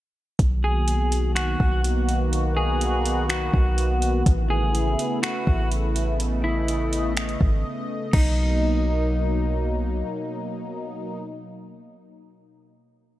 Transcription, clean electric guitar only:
0.64 1.32 G#4 medium
1.35 1.81 F#4 medium
2.57 3.25 G#4 medium
3.29 4.22 F#4 medium
4.50 5.19 G#4 medium
5.23 5.68 F#4 medium
6.44 7.13 E4 medium
8.13 9.54 D#4 medium

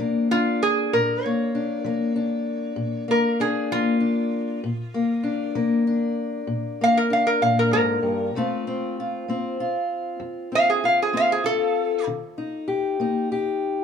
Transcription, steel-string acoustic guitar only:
0.00 0.55 F3 medium
0.00 1.25 A#3 medium
0.00 0.31 D4 medium
0.31 1.54 D4 medium
0.93 1.48 A#2 medium
1.25 1.85 A#3 medium
1.55 2.15 D4 medium
1.84 2.40 F3 medium
1.84 3.07 A#3 medium
2.16 3.39 D4 medium
2.76 3.33 A#2 medium
3.08 3.70 A#3 medium
3.40 3.99 D4 medium
3.72 4.27 F3 medium
3.72 4.61 A#3 medium
4.00 4.59 D4 medium
4.64 5.19 A#2 medium
4.94 5.54 A#3 medium
5.23 5.86 D4 medium
5.55 6.12 F3 medium
5.55 6.80 A#3 medium
5.87 7.09 D4 medium
6.47 7.04 A#2 medium
6.81 8.32 A#3 medium
7.10 8.31 D4 medium
7.41 7.73 A#2 medium
7.72 8.02 G#2 medium
8.03 8.34 G2 medium
8.35 8.91 F2 medium
8.35 9.27 A3 medium
8.35 8.66 C4 medium
8.35 8.99 F4 medium
8.67 9.28 C4 medium
9.00 9.59 F4 medium
9.28 9.84 A3 medium
9.28 10.51 C4 medium
9.60 10.83 F4 medium
10.20 10.76 F2 medium
10.52 11.12 C4 medium
10.84 11.43 F4 medium
11.13 11.69 A3 medium
11.13 12.03 C4 medium
11.44 12.03 F4 medium
12.07 12.62 D#3 medium
12.38 12.99 D#4 medium
12.68 13.30 G4 medium
13.00 13.55 A#3 medium
13.00 13.83 D#4 medium
13.32 13.83 G4 medium

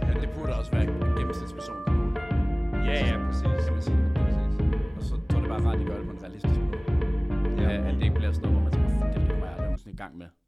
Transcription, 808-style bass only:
0.02 0.27 G1 medium
0.44 0.57 G#1 loud
0.73 1.10 A#1 loud
1.16 1.28 A#1 medium
1.87 2.12 G1 loud
2.31 2.67 G#1 medium
2.73 3.03 G1 loud
3.01 3.39 C2 loud
3.45 3.81 D#2 loud
3.87 4.12 D2 medium
4.16 4.53 G#1 loud
4.59 4.84 G1 medium
5.01 5.14 G#1 medium
5.30 5.67 A#1 loud
5.74 5.85 A#1 medium
6.44 6.69 G1 loud
6.88 7.24 G#1 medium
7.30 7.60 G1 medium
7.58 7.96 C2 loud
8.02 8.38 D#2 loud
8.44 8.69 D2 medium
8.73 9.10 G#1 loud
9.16 9.41 G1 medium
9.59 9.72 G#1 medium

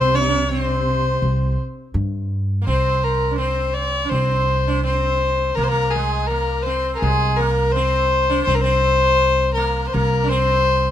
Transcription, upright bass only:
0.00 1.19 C2 medium
1.22 1.55 C2 medium
1.94 2.63 G2 medium
2.67 4.08 C2 medium
4.11 5.53 C2 medium
5.57 6.99 C2 medium
7.02 8.44 C2 medium
8.47 9.89 C2 medium
9.94 10.91 C2 medium

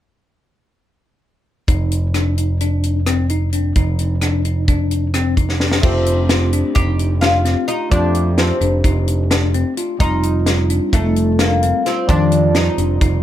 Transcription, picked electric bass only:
1.68 3.72 F1 medium
3.76 5.80 F1 medium
5.83 6.62 F1 medium
6.76 7.54 F1 medium
7.92 8.50 F2 medium
8.61 8.81 F1 medium
8.84 9.63 F1 medium
10.00 10.79 F1 medium
10.93 11.71 F1 medium
12.09 12.68 F2 medium
12.78 12.98 F1 medium
13.01 13.23 F1 medium

